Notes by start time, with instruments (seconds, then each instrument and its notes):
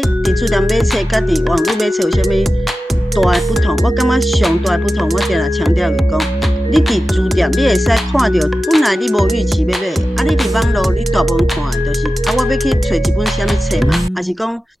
0.03 808-style bass D#1, vibraphone F#4, kick, closed hi-hat
0.25 808-style bass D#1, vibraphone G#4, kick, closed hi-hat
0.47 vibraphone G#4, closed hi-hat
0.69 closed hi-hat
0.80 808-style bass D#1, kick
0.91 clap, closed hi-hat
1.13 vibraphone F#4, closed hi-hat
1.36 closed hi-hat
1.47 cross-stick
1.58 vibraphone G#4, closed hi-hat
1.65 clap, closed hi-hat
1.72 closed hi-hat
1.80 vibraphone F#4, closed hi-hat
2.02 closed hi-hat
2.13 808-style bass D#1, vibraphone A#4, kick
2.24 vibraphone B4, closed hi-hat
2.46 808-style bass D#1, kick, closed hi-hat
2.68 clap, closed hi-hat
2.90 808-style bass D#1, kick, closed hi-hat
3.12 vibraphone A#4, closed hi-hat
3.23 808-style bass D#1, kick, cross-stick
3.34 clap, open hi-hat
3.56 808-style bass C#2, vibraphone G#4, kick, closed hi-hat
3.78 808-style bass C#2, vibraphone A#4, kick, closed hi-hat
4.00 vibraphone A#4, closed hi-hat
4.22 closed hi-hat
4.33 808-style bass C#2, kick
4.44 clap, closed hi-hat
4.66 vibraphone G#4, closed hi-hat
4.88 closed hi-hat
5.00 cross-stick
5.11 vibraphone A#4, closed hi-hat
5.18 clap, closed hi-hat
5.25 closed hi-hat
5.32 vibraphone G#4
5.66 808-style bass C#2, vibraphone B4, kick
5.77 vibraphone C#5
5.99 808-style bass C#2, kick
6.21 808-style bass B1, clap
6.32 808-style bass C#2
6.43 808-style bass C#2, kick, clap
6.65 vibraphone A#4
6.76 808-style bass C#2, kick, cross-stick
6.87 clap
7.09 808-style bass B1, vibraphone F#4, kick, closed hi-hat
7.31 808-style bass B1, vibraphone G#4, kick, closed hi-hat
7.53 vibraphone G#4, closed hi-hat
7.75 closed hi-hat
7.86 808-style bass B1, kick
7.97 clap, closed hi-hat
8.19 vibraphone F#4, closed hi-hat
8.41 closed hi-hat
8.53 cross-stick
8.63 vibraphone G#4, closed hi-hat
8.71 clap, closed hi-hat
8.78 closed hi-hat
8.86 vibraphone F#4, closed hi-hat
9.08 closed hi-hat
9.19 808-style bass B1, vibraphone A#4, kick
9.30 vibraphone B4, closed hi-hat
9.52 808-style bass B1, kick, closed hi-hat
9.74 clap, closed hi-hat
9.96 808-style bass B1, kick, closed hi-hat
10.18 vibraphone A#4, closed hi-hat
10.29 808-style bass B1, kick, cross-stick
10.40 clap, open hi-hat
10.62 808-style bass E1, vibraphone G#4, kick, closed hi-hat
10.84 808-style bass E1, vibraphone A#4, kick, closed hi-hat
11.06 vibraphone A#4, closed hi-hat
11.28 closed hi-hat
11.39 808-style bass E1, kick
11.50 clap, closed hi-hat
11.72 vibraphone G#4, closed hi-hat
11.94 closed hi-hat
12.05 cross-stick
12.16 vibraphone A#4, closed hi-hat
12.24 clap, closed hi-hat
12.31 closed hi-hat
12.39 vibraphone G#4, closed hi-hat
12.61 closed hi-hat
12.72 808-style bass E1, vibraphone B4, kick
12.83 vibraphone C#5, closed hi-hat
13.05 808-style bass E1, kick, closed hi-hat
13.27 808-style bass D#1, clap, closed hi-hat
13.38 808-style bass E1
13.49 808-style bass E1, kick, clap, closed hi-hat
13.71 vibraphone B4, closed hi-hat
13.82 808-style bass E1, kick, cross-stick
13.93 clap, open hi-hat